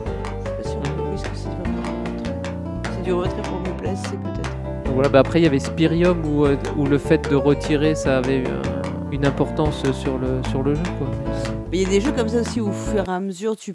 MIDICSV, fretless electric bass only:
0, 0, Header, 1, 2, 480
1, 0, Start_track
1, 0, Tempo, 400267
1, 68, Time_signature, 4, 2, 24, 8
1, 15668, End_track
2, 0, Start_track
2, 0, Title_t, "Fretless electric bass"
2, 0, Program_c, 0, 35
2, 63, Note_on_c, 0, 31, 84
2, 690, Note_off_c, 0, 31, 0
2, 777, Note_on_c, 0, 38, 74
2, 1378, Note_on_c, 0, 31, 84
2, 1396, Note_off_c, 0, 38, 0
2, 1902, Note_off_c, 0, 31, 0
2, 1977, Note_on_c, 0, 34, 87
2, 2605, Note_off_c, 0, 34, 0
2, 2701, Note_on_c, 0, 41, 78
2, 3302, Note_on_c, 0, 34, 86
2, 3320, Note_off_c, 0, 41, 0
2, 3823, Note_off_c, 0, 34, 0
2, 3896, Note_on_c, 0, 36, 88
2, 4523, Note_off_c, 0, 36, 0
2, 4619, Note_on_c, 0, 43, 76
2, 5219, Note_on_c, 0, 36, 85
2, 5237, Note_off_c, 0, 43, 0
2, 5739, Note_off_c, 0, 36, 0
2, 5812, Note_on_c, 0, 33, 91
2, 6439, Note_off_c, 0, 33, 0
2, 6532, Note_on_c, 0, 40, 83
2, 7137, Note_on_c, 0, 33, 81
2, 7155, Note_off_c, 0, 40, 0
2, 7657, Note_off_c, 0, 33, 0
2, 7730, Note_on_c, 0, 31, 84
2, 8357, Note_off_c, 0, 31, 0
2, 8444, Note_on_c, 0, 38, 83
2, 9043, Note_on_c, 0, 31, 89
2, 9061, Note_off_c, 0, 38, 0
2, 9569, Note_off_c, 0, 31, 0
2, 9646, Note_on_c, 0, 34, 86
2, 10275, Note_off_c, 0, 34, 0
2, 10370, Note_on_c, 0, 41, 90
2, 10970, Note_on_c, 0, 34, 95
2, 10988, Note_off_c, 0, 41, 0
2, 11494, Note_off_c, 0, 34, 0
2, 11572, Note_on_c, 0, 36, 101
2, 12200, Note_off_c, 0, 36, 0
2, 12286, Note_on_c, 0, 35, 75
2, 12499, Note_off_c, 0, 35, 0
2, 12539, Note_on_c, 0, 33, 101
2, 12852, Note_off_c, 0, 33, 0
2, 12894, Note_on_c, 0, 33, 97
2, 13419, Note_off_c, 0, 33, 0
2, 13500, Note_on_c, 0, 33, 88
2, 13919, Note_off_c, 0, 33, 0
2, 13984, Note_on_c, 0, 31, 75
2, 14218, Note_off_c, 0, 31, 0
2, 14218, Note_on_c, 0, 33, 82
2, 14535, Note_off_c, 0, 33, 0
2, 14585, Note_on_c, 0, 40, 74
2, 15004, Note_off_c, 0, 40, 0
2, 15057, Note_on_c, 0, 45, 74
2, 15376, Note_off_c, 0, 45, 0
2, 15421, Note_on_c, 0, 33, 94
2, 15668, Note_off_c, 0, 33, 0
2, 15668, End_track
0, 0, End_of_file